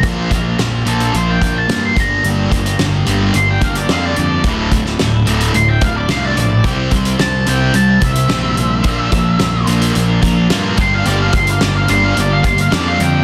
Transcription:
<<
  \new Staff \with { instrumentName = "Lead electric guitar" } { \time 4/4 \key g \dorian \tempo 4 = 109 r4. a'8 c''16 g''8 a''8 c'''16 bes''8 | r2 c'''16 g''16 f''16 d''16 f''16 d''16 d''8 | r2 c'''16 g''16 f''16 d''16 f''16 d''16 d''8 | r4 a''8 g''8 a''8 e''4.~ |
e''4. r2 c'''16 f''16 | d''16 f''16 c'''16 f''16 d''16 f''16 c'''16 f''16 d''16 f''16 c'''16 f''16 d''16 f''16 g''8 | }
  \new Staff \with { instrumentName = "Clean electric guitar" } { \time 4/4 \key g \dorian <bes, f bes d' f' bes'>8 <bes d' f' bes'>16 <bes d' f' bes'>16 <bes, f bes d' f' bes'>16 <bes d' f' bes'>16 <bes d' f' bes'>16 <bes d' f' bes'>8 <bes d' f' bes'>16 <bes d' f' bes'>16 <bes d' f' bes'>16 <bes, f bes d' f' bes'>8 <g, d g bes d' g'>8 | <g, d g bes d' g'>8 <g bes d' g'>16 <g bes d' g'>16 <g, d g bes d' g'>16 <g bes d' g'>16 <g bes d' g'>16 <g bes d' g'>8 <g bes d' g'>16 <g bes d' g'>16 <g bes d' g'>16 <g, d g bes d' g'>8 <g bes d' g'>8 | <d, a, d a e'>8 <a, d a e'>16 <d a e'>16 <d, a, d a e'>16 <d a e'>16 <a, d a e'>16 <d a e'>8 <d a e'>16 <a, d a e'>16 <d a e'>16 <d, a, d a e'>8 <a, d a e'>8 | <c g c' e' g' c''>8 <c' e' g' c''>16 <c' e' g' c''>16 <c g c' e' g' c''>16 <c' e' g' c''>16 <c' e' g' c''>16 <c' e' g' c''>8 <c' e' g' c''>16 <c' e' g' c''>16 <c' e' g' c''>16 <c g c' e' g' c''>8 <c' e' g' c''>8 |
<bes, f bes d' f' bes'>8 <bes d' f' bes'>16 <bes d' f' bes'>16 <bes, f bes d' f' bes'>16 <bes d' f' bes'>16 <bes d' f' bes'>16 <bes d' f' bes'>8 <bes d' f' bes'>16 <bes d' f' bes'>16 <bes d' f' bes'>16 <bes, f bes d' f' bes'>8 <g, d g d' g'>8 | <g, d g bes d' g'>8 <g bes d' g'>16 <g bes d' g'>16 <g, d g bes d' g'>16 <g bes d' g'>16 <g bes d' g'>16 <g bes d' g'>8 <g bes d' g'>16 <g bes d' g'>16 <g bes d' g'>16 <g, d g bes d' g'>8 <g bes d' g'>8 | }
  \new Staff \with { instrumentName = "Distorted electric guitar" } { \clef bass \time 4/4 \key g \dorian <bes, f bes>8 <bes, f>8 <bes, f>8 <bes, f bes>8 <bes, f>8 <bes, f>8 <bes, f bes>8 <g, d g>8 | <g, d g>8 <g, d>8 <g, d>8 <g, d g>8 <g, d>8 <g, d>8 <g, d g>8 <g, d>8 | <d, a, d>8 <d, a,>8 <d, a,>8 <d, a, d>8 <d, a,>8 <d, a,>8 <d, a, d>8 <d, a,>8 | <c g c'>8 <c g>8 <c g>8 <c g c'>8 <c g>8 <c g>8 <c g c'>8 <c g>8 |
<bes, f bes>8 <bes, f>8 <bes, f>8 <bes, f bes>8 <bes, f>8 <bes, f>8 <bes, f bes>8 <g, d g>8 | <g, d g>8 <g, d>8 <g, d>8 <g, d g>8 <g, d>8 <g, d>8 <g, d g>8 <g, d>8 | }
  \new Staff \with { instrumentName = "Picked electric bass" } { \clef bass \time 4/4 \key g \dorian bes,,8 bes,,8 bes,,8 bes,,8 bes,,8 bes,,8 g,8 g,,8 | g,,8 g,,8 g,,8 g,,8 g,,8 g,,8 f,8 f,8 | d,,8 d,,8 d,,8 d,,8 d,,8 d,,8 c,8 bes,,8 | c,8 c,8 c,8 c,8 c,8 c,8 bes,,8 bes,,8 |
bes,,8 bes,,8 bes,,8 bes,,8 bes,,8 bes,,8 g,8 g,,8 | g,,8 g,,8 g,,8 g,,8 g,,8 g,,8 f,8 f,8 | }
  \new DrumStaff \with { instrumentName = "Drums" } \drummode { \time 4/4 <hh bd>8 <hh bd>8 <hh sn>8 hh16 hh16 hh8 <hh bd>8 <hh sn>8 <hh bd>8 | hh8 <hh bd>16 hh16 <hh sn>8 hh8 hh8 <hh bd>16 hh16 <hh sn>8 hh8 | <hh bd>8 <hh bd>16 sn16 <hh sn>8 hh16 hh16 hh8 <hh bd>8 <hh sn>8 hh8 | <hh bd>8 <hh bd>16 hh16 <hh sn>8 hh8 hh8 <hh bd>16 hh16 <hh sn>8 hh8 |
<hh bd>8 <hh bd>8 <hh sn>8 hh16 hh16 hh8 <hh bd>8 <hh sn>8 <hh bd>8 | hh8 <hh bd>16 hh16 <hh sn>8 hh8 hh8 <hh bd>16 hh16 <hh sn>8 hh8 | }
>>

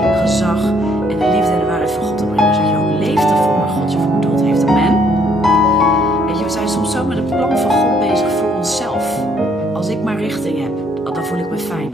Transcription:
<<
  \new Staff \with { instrumentName = "Grand piano" } { \time 6/8 \key cis \minor \tempo 4. = 51 << { r2. | r2. | r2. | \key aes \mixolydian r2. |
r2 <ges'' aes'' des''' bes'''>4 | } \\ { <cis'' e''>4. <dis'' fis''>4. | <dis'' gis''>4 <fis'' a''>2 | <fis'' ais''>4 <gis'' b''>8 <gis'' cis'''>4. | r8 <des'' f''>16 <ees'' g''>16 <f'' aes''>8 <ees'' g''>4 <des'' f''>8 |
<bes' ees''>2~ <bes' ees''>8 r8 | } >> }
  \new Staff \with { instrumentName = "Grand piano" } { \clef bass \time 6/8 \key cis \minor cis,16 gis,16 fis16 gis16 dis'16 b'16 fis'16 gis'16 fis'16 b'16 gis16 gis,16 | gis,16 dis16 fis16 gis16 d'16 bis'16 fis,16 cis16 e16 gis16 cis'16 b'16 | cis,16 gis,16 e16 gis16 dis'16 cis''16 e'16 gis'16 e'16 cis''16 gis16 gis,16 | \key aes \mixolydian f,16 c16 f16 aes16 ees'16 c''16 f'16 aes'16 f'16 c''16 aes16 c16 |
aes,16 ees16 ges16 aes16 des'16 bes'16 ges'16 aes'16 ges'16 bes'16 aes16 ees16 | }
>>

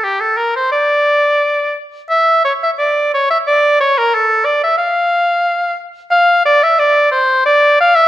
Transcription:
\new Staff \with { instrumentName = "Oboe" } { \time 3/4 \key d \minor \tempo 4 = 89 g'16 a'16 bes'16 c''16 d''4. r8 | e''8 cis''16 e''16 d''8 cis''16 e''16 d''8 cis''16 bes'16 | a'8 d''16 e''16 f''4. r8 | f''8 d''16 e''16 d''8 c''8 d''8 f''16 e''16 | }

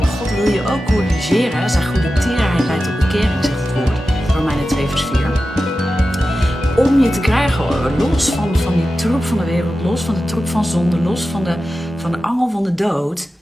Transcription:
<<
  \new Staff \with { instrumentName = "Glockenspiel" } { \time 5/4 \key e \mixolydian \tempo 4 = 141 a'''8 b'''8 b'''8 a'''8 b'''8 cis''''8 b'''8 fis'''8 a'''8 gis'''8 | fis'''8 d'''8 a'''8 gis'''8 fis'''2 r4 | cis'''4 cis'''8 e'''8 g'''8 fis'''8 e'''8 g'''8 fis'''8 e'''8~ | e'''1 r4 |
r1 r4 | r1 r4 | }
  \new Staff \with { instrumentName = "Clean electric guitar" } { \time 5/4 \key e \mixolydian e''8 d''16 b'8 cis''16 d''8 cis''16 b'16 cis''8 a'16 b'8 fis''16 cis''8 fis''16 e''16 | d''8 b'16 a'8 gis'16 fis'8 a'16 b'16 cis''8 d''16 b'8 d''16 cis''8 fis''16 gis'16 | e''8 cis''16 ais'8 cis''16 d''8 cis''16 b'16 cis''8 ais'16 b'8 fis''16 cis''8 fis''16 e''16 | dis''8 b'16 a'8 gis'16 fis'8 a'16 b'16 cis''8 dis''16 b'8 cis''16 b'8 e''16 gis'16 |
<e' gis' b' e''>1~ <e' gis' b' e''>4~ | <e' gis' b' e''>1~ <e' gis' b' e''>4 | }
  \new Staff \with { instrumentName = "Overdriven electric guitar" } { \time 5/4 \key e \mixolydian <b, fis b d' fis'>2~ <b, fis b d' fis'>8 <b, fis b d' fis'>8 <b, fis b d' fis'>2 | <b, fis b d' fis'>2~ <b, fis b d' fis'>8 <b, fis b d' fis'>8 <b, fis b d' fis'>2 | <fis, cis e ais e'>2~ <fis, cis e ais e'>8 <fis, cis e ais e'>8 <fis, cis e ais e'>2 | <e gis b e'>2~ <e gis b e'>8 <e gis b e'>8 <e gis b e'>2 |
<e gis b e'>1~ <e gis b e'>4~ | <e gis b e'>1~ <e gis b e'>4 | }
  \new Staff \with { instrumentName = "Picked electric bass" } { \clef bass \time 5/4 \key e \mixolydian b,,16 r16 gis,,16 r16 b,,16 b,,8 r16 fis,8 r8 b,16 r16 b,4 d,8 | fis,16 r16 b,,8 b,16 fis,8 r16 fis,4 b,,8. b,16 b,,16 r16 gis,,8 | fis,,16 r16 e,,16 r16 fis,,16 fis,,8 r16 cis,8 r8 fis,16 r16 fis,4 ais,,8 | e,,16 r16 e,,8 e,16 b,,8 r16 b,,4 e,,8. e,16 e,,16 r16 dis,16 r16 |
e,1~ e,4~ | e,1~ e,4 | }
  \new DrumStaff \with { instrumentName = "Drums" } \drummode { \time 5/4 <cymc bd>8 cymr8 <cymr sn>8 cymr8 <bd cymr sn>8 <bd cymr sn>8 <cymr sn>8 cymr8 <bd cymr>8 <bd cymr>8 | <bd cymr>8 <bd cymr sn>8 <cymr sn>8 <cymr sn>8 <bd cymr>8 <bd cymr sn>8 <cymr sn>8 cymr8 <bd cymr>8 <bd cymr>8 | <bd cymr>8 <cymr sn>8 <cymr sn>8 cymr8 <bd cymr sn>8 <bd cymr>8 <cymr sn>8 cymr8 <bd cymr>8 <bd cymr sn>8 | <bd cymr>8 <bd cymr sn>8 <cymr sn>8 cymr8 <bd cymr sn>8 <bd cymr sn>8 \tuplet 3/2 { sn8 r8 sn8 <bd sn>8 sn8 r8 } |
<cymc bd>4 r4 r4 r4 r4 | r4 r4 r4 r4 r4 | }
>>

